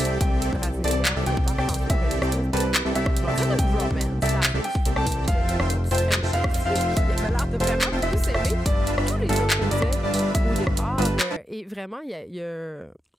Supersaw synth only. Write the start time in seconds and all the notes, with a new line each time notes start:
0.00 C4 G4 A4 D5 G5
0.21 C4 G4 A4 D5 E5
0.53 C4 G4 A4 D5 G5
0.84 C4 G4 A4 D5 A5
1.16 C4 G4 A4 D5 E5
1.26 C4 G4 A4 D5 G5
1.58 C4 G4 A4 D5 A5
1.69 C4 G4 A4 D5 G5
1.90 C4 G4 A4 D5 E5
2.22 C4 G4 A4 D5 G5
2.53 C4 G4 A4 D5 A5
2.85 C4 G4 A4 D5 E5
2.95 C4 G4 A4 D5 G5
3.27 C4 G4 A4 D5 A5
3.38 C4 G4 A4 D5 G5
3.59 C4 G4 A4 D5 E5
3.91 C4 G4 A4 D5 G5
4.22 C4 G4 A4 D5 A5
4.54 C4 G4 A4 D5 E5
4.85 C4 G4 A4 D5 E5
4.96 C4 G4 A4 D5 G5
5.28 F4 C5 E5 G5 A5
5.60 F4 C5 E5 G5 C6
5.91 F4 C5 E5 G5 A5
6.23 F4 C5 E5 G5 A5
6.33 F4 C5 E5 G5 C6
6.65 F4 C5 E5 G5 A5
6.76 F4 C5 E5 G5 C6
6.97 F4 C5 E5 G5 A5
7.29 F4 C5 E5 G5 C6
7.60 F4 C5 E5 G5 A5
7.92 F4 C5 E5 G5 A5
8.02 F4 C5 E5 G5 C6
8.35 F4 C5 E5 G5 A5
8.45 F4 C5 E5 G5 C6
8.66 G3 D4 F4 B4 E5 A5
8.98 G3 D4 F4 B4 E5 B5
9.29 G3 D4 F4 B4 E5 A5
9.61 G3 D4 F4 B4 E5 A5
9.72 G3 D4 F4 B4 E5 B5
10.04 G3 D4 F4 B4 E5 A5
10.14 G3 D4 F4 B4 E5 B5
10.35 G3 D4 F4 B4 E5 A5
10.67 G3 D4 F4 B4 E5 B5
10.98 G3 D4 F4 B4 E5 A5
11.30 G3 D4 F4 B4 E5 A5